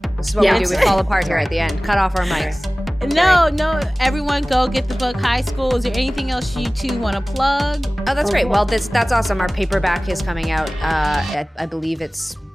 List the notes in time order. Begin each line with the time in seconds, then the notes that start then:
0.04 kick, high conga
0.18 D3
0.28 G1, closed hi-hat
0.42 D1
0.51 G3, kick, cross-stick
0.65 G1 G3, high conga
0.75 G1, closed hi-hat
0.89 D1 G3
0.98 kick
1.13 high bongo
1.22 D3, closed hi-hat, high conga
1.36 G2
1.45 kick, cross-stick
1.60 G3
1.69 G1 G3, closed hi-hat, high bongo
1.83 D1, high conga
1.93 G3, kick
2.16 G1, closed hi-hat
2.30 D1 D3, high bongo
2.40 kick, cross-stick, high conga
2.54 G1
2.64 G1 G3, closed hi-hat
2.78 D1 G3
2.87 kick
3.01 G1 G3, high conga
3.11 closed hi-hat, high bongo
3.25 A#1
3.34 D3, kick, cross-stick
3.49 G2
3.58 G1, closed hi-hat, high conga
3.72 G1 G3
3.82 G3, kick, closed hi-hat
3.96 closed hi-hat
4.05 G1 G3, closed hi-hat, high conga
4.20 D1
4.29 kick, cross-stick, closed hi-hat
4.43 G1 D3, closed hi-hat
4.53 G1, closed hi-hat
4.67 D1 G3, high conga
4.76 G3, kick, closed hi-hat
4.90 G3, closed hi-hat, high bongo
5.00 closed hi-hat
5.14 G2 G3
5.23 kick, cross-stick, closed hi-hat, high conga
5.38 closed hi-hat
5.47 G1 D3, closed hi-hat, high bongo
5.61 D1
5.71 G3, kick, closed hi-hat
5.85 G3, closed hi-hat, high conga
5.94 G1 G3, closed hi-hat
6.08 D1, high bongo
6.18 G3, kick, cross-stick, closed hi-hat
6.32 G1, closed hi-hat
6.42 G1, closed hi-hat, mid tom, high conga
6.56 D1 D3
6.65 kick, closed hi-hat
6.79 G1 G3, closed hi-hat
6.89 G3, closed hi-hat, high bongo
7.03 A#1 G3, high conga
7.13 kick, cross-stick, closed hi-hat
7.27 G3, closed hi-hat
7.36 F1, closed hi-hat
7.60 D3, kick, closed hi-hat, high conga
7.74 closed hi-hat
7.83 G1 G3, closed hi-hat
7.98 D1 G3
8.07 G3, kick, cross-stick, closed hi-hat
8.21 G1, closed hi-hat, high conga
8.31 G1 G3, closed hi-hat
8.45 D1
8.54 kick, closed hi-hat
8.68 D3, closed hi-hat, high bongo
8.78 closed hi-hat, high conga
8.92 G2 G3
9.01 G3, kick, cross-stick, closed hi-hat
9.16 G3, closed hi-hat
9.25 G1, closed hi-hat, high bongo
9.39 D1 G3, high conga
9.49 kick, closed hi-hat
9.63 closed hi-hat
9.72 G1 D3, closed hi-hat
9.87 D1, closed hi-hat, high bongo
9.96 G3, kick, cross-stick, closed hi-hat, high conga
10.10 G1 G3, closed hi-hat
10.20 G1 G3, closed hi-hat, mid tom
10.34 D1
10.43 G3, kick, closed hi-hat, reverse cymbal
10.57 G1, closed hi-hat, high conga
10.67 F1, closed hi-hat, high bongo
10.81 F1 D3
10.90 kick, cross-stick, closed hi-hat
11.05 G3, closed hi-hat
11.14 G2 G3, closed hi-hat, high conga
11.28 G3, closed hi-hat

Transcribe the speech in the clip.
This is what Yeah, we I'm do. We fall apart here at the end. Cut off our mics. No, no, everyone go get the book High School. Is there anything else you two want to plug? Oh, that's Oh, great. cool. Well, this that's awesome. Our paperback is coming out. Uh, at, I believe it's